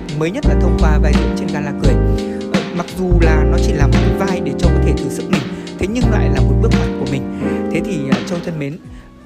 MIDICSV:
0, 0, Header, 1, 4, 480
1, 0, Start_track
1, 0, Tempo, 697674
1, 1265, Time_signature, 4, 2, 24, 8
1, 5934, End_track
2, 0, Start_track
2, 0, Title_t, "Grand piano"
2, 0, Program_c, 0, 0
2, 0, Control_c, 0, 64, 127
2, 0, Note_on_c, 0, 53, 77
2, 0, Note_on_c, 0, 58, 79
2, 0, Note_on_c, 0, 62, 69
2, 0, Note_on_c, 0, 63, 80
2, 0, Note_on_c, 0, 67, 96
2, 238, Note_off_c, 0, 53, 0
2, 242, Note_off_c, 0, 58, 0
2, 246, Note_off_c, 0, 62, 0
2, 250, Note_off_c, 0, 63, 0
2, 254, Note_off_c, 0, 67, 0
2, 298, Note_on_c, 0, 55, 88
2, 306, Note_on_c, 0, 58, 84
2, 314, Note_on_c, 0, 62, 85
2, 315, Control_c, 0, 64, 0
2, 320, Note_on_c, 0, 65, 80
2, 329, Note_on_c, 0, 67, 94
2, 440, Control_c, 0, 64, 127
2, 749, Note_off_c, 0, 55, 0
2, 753, Note_off_c, 0, 58, 0
2, 757, Note_off_c, 0, 62, 0
2, 761, Note_off_c, 0, 65, 0
2, 765, Note_off_c, 0, 67, 0
2, 767, Note_on_c, 0, 55, 81
2, 773, Note_on_c, 0, 58, 77
2, 781, Note_on_c, 0, 62, 82
2, 790, Note_on_c, 0, 65, 77
2, 797, Note_on_c, 0, 70, 106
2, 1224, Note_off_c, 0, 55, 0
2, 1227, Note_off_c, 0, 58, 0
2, 1231, Note_off_c, 0, 62, 0
2, 1235, Note_off_c, 0, 65, 0
2, 1239, Note_off_c, 0, 70, 0
2, 1257, Note_on_c, 0, 56, 87
2, 1264, Note_on_c, 0, 58, 77
2, 1273, Note_on_c, 0, 60, 82
2, 1274, Control_c, 0, 64, 0
2, 1281, Note_on_c, 0, 63, 72
2, 1288, Note_on_c, 0, 67, 94
2, 1383, Control_c, 0, 64, 127
2, 2157, Note_off_c, 0, 56, 0
2, 2160, Note_off_c, 0, 58, 0
2, 2165, Note_off_c, 0, 60, 0
2, 2169, Note_off_c, 0, 63, 0
2, 2172, Note_off_c, 0, 67, 0
2, 2209, Note_on_c, 0, 53, 95
2, 2216, Note_on_c, 0, 56, 80
2, 2224, Note_on_c, 0, 60, 86
2, 2231, Note_on_c, 0, 62, 82
2, 2232, Control_c, 0, 64, 0
2, 2239, Note_on_c, 0, 67, 105
2, 2349, Control_c, 0, 64, 127
2, 2665, Note_off_c, 0, 53, 0
2, 2669, Note_off_c, 0, 56, 0
2, 2672, Note_off_c, 0, 60, 0
2, 2676, Note_off_c, 0, 62, 0
2, 2680, Note_off_c, 0, 67, 0
2, 2690, Note_on_c, 0, 53, 91
2, 2698, Note_on_c, 0, 56, 79
2, 2705, Note_on_c, 0, 60, 79
2, 2714, Note_on_c, 0, 62, 79
2, 2721, Note_on_c, 0, 66, 77
2, 2767, Note_on_c, 0, 67, 94
2, 2769, Note_off_c, 0, 66, 0
2, 3145, Note_off_c, 0, 53, 0
2, 3149, Note_off_c, 0, 56, 0
2, 3153, Note_off_c, 0, 60, 0
2, 3157, Note_off_c, 0, 62, 0
2, 3183, Note_on_c, 0, 53, 80
2, 3184, Note_off_c, 0, 67, 0
2, 3190, Note_on_c, 0, 58, 76
2, 3193, Control_c, 0, 64, 0
2, 3198, Note_on_c, 0, 62, 69
2, 3206, Note_on_c, 0, 63, 82
2, 3213, Note_on_c, 0, 67, 98
2, 3301, Control_c, 0, 64, 127
2, 4080, Note_off_c, 0, 53, 0
2, 4083, Note_off_c, 0, 58, 0
2, 4087, Note_off_c, 0, 62, 0
2, 4091, Note_off_c, 0, 63, 0
2, 4095, Note_off_c, 0, 67, 0
2, 4137, Note_on_c, 0, 55, 89
2, 4144, Note_on_c, 0, 58, 82
2, 4152, Note_on_c, 0, 62, 89
2, 4153, Control_c, 0, 64, 0
2, 4160, Note_on_c, 0, 65, 80
2, 4168, Note_on_c, 0, 67, 97
2, 4283, Control_c, 0, 64, 127
2, 4589, Note_off_c, 0, 55, 0
2, 4592, Note_off_c, 0, 58, 0
2, 4596, Note_off_c, 0, 62, 0
2, 4600, Note_off_c, 0, 65, 0
2, 4603, Note_on_c, 0, 55, 81
2, 4604, Note_off_c, 0, 67, 0
2, 4612, Note_on_c, 0, 58, 79
2, 4619, Note_on_c, 0, 62, 82
2, 4627, Note_on_c, 0, 65, 75
2, 4635, Note_on_c, 0, 70, 104
2, 5062, Note_off_c, 0, 55, 0
2, 5066, Note_off_c, 0, 58, 0
2, 5070, Note_off_c, 0, 62, 0
2, 5074, Note_off_c, 0, 65, 0
2, 5078, Note_off_c, 0, 70, 0
2, 5095, Note_on_c, 0, 56, 88
2, 5103, Note_on_c, 0, 58, 78
2, 5111, Note_on_c, 0, 60, 82
2, 5112, Control_c, 0, 64, 0
2, 5119, Note_on_c, 0, 63, 77
2, 5126, Note_on_c, 0, 67, 94
2, 5242, Control_c, 0, 64, 127
2, 5934, Note_off_c, 0, 56, 0
2, 5934, Note_off_c, 0, 58, 0
2, 5934, Note_off_c, 0, 60, 0
2, 5934, Note_off_c, 0, 63, 0
2, 5934, Note_off_c, 0, 67, 0
2, 5934, End_track
3, 0, Start_track
3, 0, Title_t, "Fingered electric bass"
3, 0, Program_c, 1, 33
3, 310, Note_on_c, 1, 34, 107
3, 505, Note_off_c, 1, 34, 0
3, 550, Note_on_c, 1, 34, 91
3, 868, Note_off_c, 1, 34, 0
3, 1270, Note_on_c, 1, 32, 110
3, 1465, Note_off_c, 1, 32, 0
3, 2140, Note_on_c, 1, 32, 93
3, 2231, Note_off_c, 1, 32, 0
3, 2231, Note_on_c, 1, 34, 108
3, 2548, Note_off_c, 1, 34, 0
3, 2620, Note_on_c, 1, 34, 96
3, 2815, Note_off_c, 1, 34, 0
3, 3189, Note_on_c, 1, 36, 112
3, 3385, Note_off_c, 1, 36, 0
3, 4149, Note_on_c, 1, 34, 109
3, 4345, Note_off_c, 1, 34, 0
3, 4389, Note_on_c, 1, 34, 97
3, 4707, Note_off_c, 1, 34, 0
3, 5934, End_track
4, 0, Start_track
4, 0, Title_t, "Drums"
4, 59, Note_on_c, 9, 42, 71
4, 128, Note_off_c, 9, 42, 0
4, 293, Note_on_c, 9, 42, 73
4, 362, Note_off_c, 9, 42, 0
4, 540, Note_on_c, 9, 42, 81
4, 609, Note_off_c, 9, 42, 0
4, 778, Note_on_c, 9, 42, 105
4, 792, Note_on_c, 9, 38, 110
4, 847, Note_off_c, 9, 42, 0
4, 861, Note_off_c, 9, 38, 0
4, 1021, Note_on_c, 9, 42, 88
4, 1090, Note_off_c, 9, 42, 0
4, 1265, Note_on_c, 9, 42, 108
4, 1334, Note_off_c, 9, 42, 0
4, 1501, Note_on_c, 9, 42, 86
4, 1570, Note_off_c, 9, 42, 0
4, 1656, Note_on_c, 9, 42, 53
4, 1725, Note_off_c, 9, 42, 0
4, 1748, Note_on_c, 9, 38, 115
4, 1752, Note_on_c, 9, 42, 97
4, 1817, Note_off_c, 9, 38, 0
4, 1821, Note_off_c, 9, 42, 0
4, 1895, Note_on_c, 9, 38, 37
4, 1963, Note_off_c, 9, 38, 0
4, 1982, Note_on_c, 9, 42, 72
4, 2051, Note_off_c, 9, 42, 0
4, 2217, Note_on_c, 9, 42, 74
4, 2285, Note_off_c, 9, 42, 0
4, 2462, Note_on_c, 9, 42, 78
4, 2531, Note_off_c, 9, 42, 0
4, 2700, Note_on_c, 9, 42, 109
4, 2714, Note_on_c, 9, 38, 112
4, 2769, Note_off_c, 9, 42, 0
4, 2783, Note_off_c, 9, 38, 0
4, 2942, Note_on_c, 9, 42, 85
4, 3010, Note_off_c, 9, 42, 0
4, 3185, Note_on_c, 9, 42, 106
4, 3254, Note_off_c, 9, 42, 0
4, 3421, Note_on_c, 9, 42, 85
4, 3490, Note_off_c, 9, 42, 0
4, 3577, Note_on_c, 9, 42, 54
4, 3646, Note_off_c, 9, 42, 0
4, 3667, Note_on_c, 9, 38, 115
4, 3671, Note_on_c, 9, 42, 99
4, 3736, Note_off_c, 9, 38, 0
4, 3740, Note_off_c, 9, 42, 0
4, 3900, Note_on_c, 9, 42, 74
4, 3969, Note_off_c, 9, 42, 0
4, 4135, Note_on_c, 9, 42, 76
4, 4204, Note_off_c, 9, 42, 0
4, 4381, Note_on_c, 9, 42, 79
4, 4450, Note_off_c, 9, 42, 0
4, 4619, Note_on_c, 9, 42, 108
4, 4633, Note_on_c, 9, 38, 115
4, 4688, Note_off_c, 9, 42, 0
4, 4702, Note_off_c, 9, 38, 0
4, 4861, Note_on_c, 9, 42, 88
4, 4929, Note_off_c, 9, 42, 0
4, 5587, Note_on_c, 9, 38, 112
4, 5656, Note_off_c, 9, 38, 0
4, 5732, Note_on_c, 9, 38, 38
4, 5801, Note_off_c, 9, 38, 0
4, 5934, End_track
0, 0, End_of_file